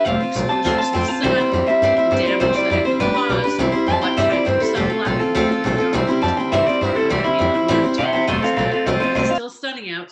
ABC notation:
X:1
M:4/4
L:1/8
Q:1/4=204
K:C
V:1 name="Clean electric guitar"
f3 a2 a g a | c3 e2 e c d | c d d c B3 z | z2 a g e d c A |
G F4 z3 | z2 a g e d c A | G E4 z [eg] [eg] | [_eg] [Af] [Af] [Af] [ce] [ce] [ce] f |]
V:2 name="Steel-string acoustic guitar"
[F,A,CFc] [CFc] [A,CFc] [CFc] [F,A,CFc] [CFc] [A,CFc] [CFc] | [C,E,G,CEc] [G,CEc] [G,CEc] [G,CEc] [C,E,G,CEc] [G,CEc] [G,CEc] [G,CEc] | [C,E,G,CEc] [G,CEc] [G,CEc] [G,CEc] [G,DGB] [DGB] [G,DGB] [DGB] | [C,E,G,CEc] [G,CEc] [G,CEc] [G,CEc] [C,E,G,CEc] [G,CEc] [G,CEc] [G,CEc] |
[F,A,CFA] [CFA] [A,CFA] [CFA] [F,A,CFA] [CFA] [A,CFA] [CFA] | [C,E,G,CEc] [G,CEc] [G,CEc] [G,CEc] [C,E,G,CEc] [G,CEc] [G,CEc] [G,CEc] | [C,E,G,CEc] [G,CEc] [G,CEc] [G,CEc] [C,E,G,CEc] [G,CEc] [G,CEc] [G,CEc] | [F,A,CFc] [CFc] [A,CFc] [CFc] [F,A,CFc] [CFc] [A,CFc] [CFc] |]
V:3 name="Upright bass" clef=bass
F,,, z _B,,, z D,, z F,, z | C,, z F,, z G,, z G,, z | C,, z F,, z G,,, z B,,, z | C,, z F,, z G,, z G,, z |
F,,, z _B,,, z D,, z B,,, z | C,, z F,, z G,, z G,, z | C,, z F,, z A,, z C, z | F,,, z _B,,, z C,, z C,, z |]